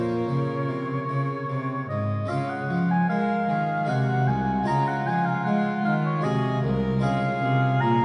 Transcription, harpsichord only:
0.00 0.24 A#2 soft
0.00 2.23 A#3 soft
0.00 2.24 C#4 soft
0.00 2.25 F4 soft
0.28 0.65 C#3 soft
0.69 1.05 C3 soft
1.09 1.45 C#3 soft
1.50 1.86 C3 soft
1.91 2.26 G#2 soft
2.25 3.09 G#3 soft
2.25 3.83 C#4 soft
2.25 3.84 F4 soft
2.30 2.66 C#3 soft
2.70 3.06 F3 soft
3.10 3.45 G#3 soft
3.50 3.85 D#3 soft
3.85 4.62 G#3 soft
3.85 4.63 D#4 soft
3.85 4.64 G#4 soft
3.89 4.24 C3 soft
4.29 4.64 C2 soft
4.64 5.46 G#3 soft
4.64 6.19 F4 soft
4.64 6.20 G#4 soft
4.68 5.03 C#3 soft
5.07 5.42 F3 soft
5.47 5.82 G#3 medium
5.86 6.21 D#3 soft
6.21 6.98 G#3 soft
6.21 6.99 F#4 soft
6.21 7.00 G#4 soft
6.25 6.60 C3 soft
6.64 6.99 C2 soft
6.99 7.39 G#3 soft
6.99 8.04 F4 soft
6.99 8.04 G#4 soft
7.04 7.39 C#3 soft
7.43 7.78 C3 soft
7.82 8.04 A#2 medium

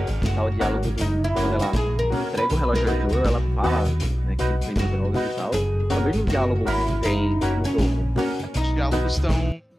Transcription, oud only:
0.00 0.25 G#4 medium
0.26 0.96 F#4 medium
1.01 1.23 D#4 medium
1.24 1.62 E4 medium
1.62 1.76 F#4 loud
1.76 1.96 G#4 loud
1.99 2.37 A#4 medium
2.37 2.71 B4 loud
2.75 3.12 A#4 loud
3.13 4.59 F#4 loud
4.79 5.54 F#4 loud
5.54 6.29 G#4 medium
6.30 6.67 F#4 loud
6.68 7.05 E4 medium
7.05 7.65 D#4 medium
7.65 8.18 C#4 medium
8.19 8.53 C#4 medium
8.57 9.52 D#4 medium

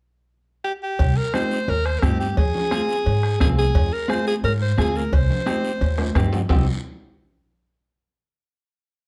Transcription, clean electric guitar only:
1.34 1.58 C4 medium
1.34 1.58 D#4 medium
1.34 1.58 G4 medium
2.02 2.27 C4 medium
2.02 2.27 D#4 soft
2.02 2.27 G4 medium
2.71 2.95 C4 medium
2.71 2.96 F4 medium
2.71 2.96 G#4 medium
3.40 3.65 C4 medium
3.40 3.65 F4 medium
3.40 3.65 G#4 medium
4.08 4.33 C4 medium
4.08 4.33 F4 medium
4.08 4.33 G#4 medium
4.78 5.02 C4 medium
4.78 5.02 F4 medium
4.78 5.03 G#4 medium
5.46 5.71 C4 medium
5.46 5.71 D#4 medium
5.46 5.71 G4 medium
6.16 6.40 C4 medium
6.16 6.40 D#4 medium
6.16 6.41 G4 medium
6.50 6.66 C4 medium
6.50 6.66 D#4 medium
6.50 6.66 G4 medium

